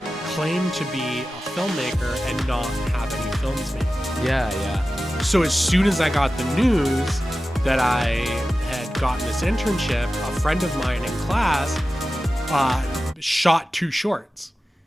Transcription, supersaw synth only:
X:1
M:4/4
L:1/16
Q:1/4=128
K:Ab
V:1 name="Supersaw synth"
[EAd]3 [EAd]3 [EAd]2 [EAe]2 z2 [EAd] [EAe]3 | [EAc]3 [EAc]3 [EAc]2 [EAe]2 [EAe]3 [EAc] z2 | [CEGBe]3 [CEGBe]3 [CEGBe]2 [CEGBf]2 [CEGBf]3 [CEGBe] z2 | [=B,=E^F^G=e]3 [B,EFGe]3 [B,EFGe]2 [B,FG^f]2 [B,EFGf]3 [B,EFGe] z2 |
[EAd]3 [EAd]3 [EAd]2 [EAe]2 z2 [EAd] [EAe]3 | [EAc]3 [EAc]3 [EAc]2 [EAe]2 [EAe]3 [EAc] z2 | [CEGBe]3 [CEGBe]3 [CEGBe]2 G2 [CEGBf]3 [CEGBe] z2 |]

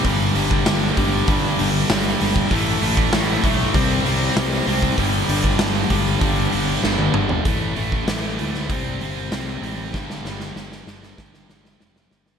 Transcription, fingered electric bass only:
X:1
M:4/4
L:1/8
Q:1/4=97
K:Gmix
V:1 name="Fingered electric bass" clef=bass
G,,, G,,, G,,, G,,, G,,, G,,, G,,, G,,, | A,,, A,,, A,,, B,,, C,, C,, C,, C,, | G,,, G,,, G,,, G,,, G,,, G,,, G,,, G,,, | A,,, A,,, A,,, D,, C,, G,,, C,, A,,, |
G,,, G,,, G,,, G,,, G,,, G,,, F,,, G,,, |]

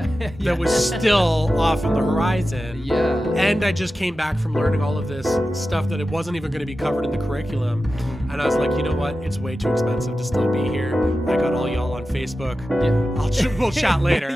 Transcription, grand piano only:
X:1
M:4/4
L:1/8
Q:"Swing" 1/4=170
K:D
V:1 name="Grand piano"
z3 [A,=CEFB] z4 | [A,DE=FB] z [A,DEFA] z4 z | [A,=CEFB] z [A,CEFB] z4 z | z [A,=CEGB] z3 [A,CEFB] z2 |
z6 [A,DE=FB]2- | [A,DE=FB] z6 [A,=CE^FB]- | [A,=CEFB]2 z4 [A,CEFB]2 | z2 [A,=C^DFB]3 [A,CDFB] z [G,=DEFB]- |
[G,DEFB]2 z4 z [G,CEFB]- | [G,CEFB]2 z4 z [A,=CEFB] |]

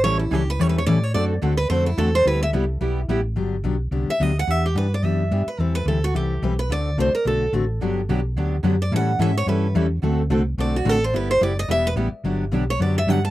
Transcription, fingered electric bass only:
X:1
M:4/4
L:1/8
Q:"Swing" 1/4=216
K:G
V:1 name="Fingered electric bass" clef=bass
A,,,2 ^C,,2 E,,2 A,,2 | F,,2 D,,2 =F,,2 E,,2 | D,,2 C,,2 B,,,2 A,,,2 | G,,,2 B,,,2 C,, z D,,2 |
E,,2 G,,2 F,,2 G,, z | E,,2 D,,2 C,,2 B,,,2 | D,,2 C,, z B,,,2 A,,,2 | G,,,2 B,,,2 D,,2 F,,2 |
A,,2 _A,,2 G,,2 E,,2 | D,,2 C,,2 B,,,2 A,,,2 | G,,,2 F,,,2 E,,,2 A,,, z | G,,,2 B,,,2 F,,2 G,,2 |]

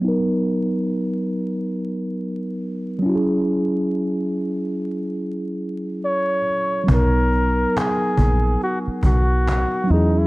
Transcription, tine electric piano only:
X:1
M:4/4
L:1/8
Q:"Swing 16ths" 1/4=70
K:B
V:1 name="Tine electric piano"
[F,B,DA]6- [F,B,DA] [F,CEFG]- | [F,CEFG]6- [F,CEFG] z | [F,B,DA]6- [F,B,DA] [F,CEG] |]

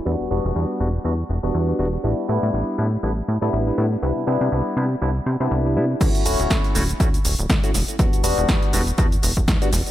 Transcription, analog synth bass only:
X:1
M:4/4
L:1/16
Q:"Swing 16ths" 1/4=121
K:D
V:1 name="Analog synth bass" clef=bass
E,, E,,, E,,, E,,, E,, z E,,, z E,, z E,,, E,,, E,, z E,,, z | A,,, z A,, A,, A,,, z A,, z A,,, z A,, A,, A,,, z A,, z | =C,, =C, C, C, C,, z C, z C,, z C, C, C,,2 C, z | D,, z D,,, D,,, D,, z D,,, z D,, z D,,, D,,, D,, z E,,, z |
E,, E,,, E,,, E,,, E,, z E,,, z E,, z E,,, E,,, E,, z E,,, z |]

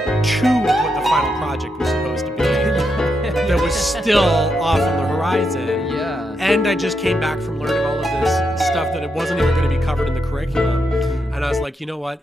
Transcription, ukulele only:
X:1
M:4/4
L:1/8
Q:"Swing" 1/4=103
K:C#phr
V:1 name="Ukulele"
[^DFG^B] [DFB] [DFGB] [DFB] [DFGB]2 [DFGB] [DFB] | [D^EGB] [DEB] [DEGB] [DEB] [DEGB]2 [DEGB] [DEB] | [CEGA] [CEA] [CEGA] [CEA] [CEGA]2 [CEGA] [CEA] | [K:A] [EFAc]2 [EFAc] [EFc] [EFAc] [EFc]2 [EFc] |
[EABe]2 [EABe]2 [EABe] [EAe]2 [EAe] |]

